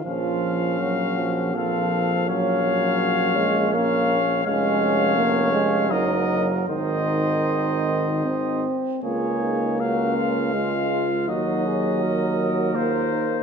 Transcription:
X:1
M:3/4
L:1/8
Q:1/4=80
K:Gblyd
V:1 name="Trumpet"
f4 f2 | f4 f2 | [K:Db] f4 e2 | e4- e z |
d2 f4 | e4 c2 |]
V:2 name="Trumpet"
F2 G2 =A2 | d4 d2 | [K:Db] d4 B2 | c4- c z |
A2 G F F2 | G2 B4 |]
V:3 name="French horn"
D4 C2 | D4 D2 | [K:Db] D4 E2 | E4- E z |
F E D2 F F | E A G2 F E |]
V:4 name="Euphonium" clef=bass
F,2 G, F, F,2 | G, G,2 A, B, z | [K:Db] A,2 B, A, G,2 | E,4 C2 |
B,4 A,2 | G,4 B,2 |]
V:5 name="Tuba" clef=bass
B,,,6- | B,,,6 | [K:Db] F,,,4 G,,,2 | A,,,4- A,,, z |
D,,6 | E,,6 |]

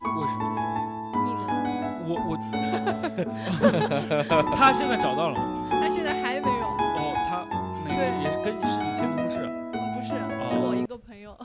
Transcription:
X:1
M:3/4
L:1/8
Q:1/4=166
K:Alyd
V:1 name="Upright piano"
c' b a g a2 | b2 g f e2 | a2 f2 e2- | e3 z3 |
b a g f g2 | a2 g2 f2 | b a g f g2 | a2 f2 d e |
g f e d e2 | f2 e c d2 |]
V:2 name="Upright piano"
A,,2 [A,E]4 | G,,2 [B,=D]4 | A,,2 [A,C]4 | A,,2 [A,C]4 |
B,,,2 [A,F]4 | B,,,2 [A,F]4 | C,,2 [G,E]4 | F,,2 [F,E]4 |
G,,2 [B,E]4 | A,,2 [CE]2 [B,,F,B,A]2 |]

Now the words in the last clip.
为什么？你能？我我，他现在找到了吗？他现在还没有，哦，他那个也是跟是你前同事。呃不是，是哦我一个朋友。